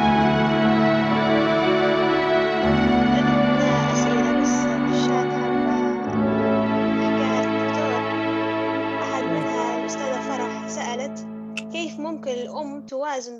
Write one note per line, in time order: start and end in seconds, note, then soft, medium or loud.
0.00 2.59 D2 soft
0.00 2.63 D3 medium
0.00 2.63 A3 medium
0.00 2.59 E4 soft
0.00 2.68 E4 soft
0.00 5.76 F#4 soft
0.00 2.26 E5 soft
0.00 5.76 F#5 soft
0.00 0.15 G#5 medium
0.15 2.12 D4 soft
0.15 0.92 E4 soft
0.15 0.63 F#5 medium
0.63 1.41 A2 soft
0.63 1.61 F#4 soft
0.63 1.11 E5 medium
1.11 1.91 E4 soft
1.11 2.10 D5 medium
1.11 4.24 D5 soft
1.61 2.43 F#4 soft
2.12 3.15 D4 soft
2.12 2.63 E4 soft
2.12 2.63 E5 medium
2.62 6.02 D2 soft
2.62 6.11 D3 soft
2.62 5.80 B3 medium
2.62 5.76 D4 medium
2.62 3.14 F#5 medium
3.15 4.03 D4 soft
3.15 5.44 D4 soft
3.15 4.25 D5 medium
3.69 4.60 D3 soft
3.69 4.82 B4 soft
4.25 5.20 D4 soft
4.25 6.11 D5 soft
4.84 5.82 F#4 soft
4.84 6.11 B4 soft
5.45 6.06 D4 soft
5.45 6.11 D4 soft
6.04 10.49 A1 soft
6.04 10.48 A2 soft
6.04 10.45 C#4 soft
6.04 10.45 E4 soft
6.04 10.44 A4 soft
6.04 10.46 A4 soft
6.04 10.45 E5 soft
6.13 10.55 A2 soft
6.13 10.55 A3 soft
6.20 10.62 C#4 soft
6.20 10.63 C#4 soft
6.27 10.69 E4 soft
6.27 10.70 E4 soft
6.34 10.76 A4 soft
6.41 10.83 E5 soft